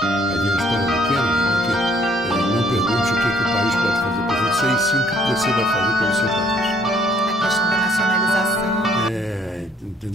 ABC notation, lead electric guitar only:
X:1
M:4/4
L:1/8
Q:1/4=105
K:Gm
V:1 name="Lead electric guitar"
f2 g e f2 g2 | d2 f2 f2 z e | ^f2 g e f2 a2 | d2 ^f2 f2 z d |]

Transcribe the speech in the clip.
aí vem a história do Kennedy, né? Que é, não pergunte o que, que o país pode fazer por você, e sim o que, que você vai fazer pelo seu país. A questão da nacionalização. É, entendeu?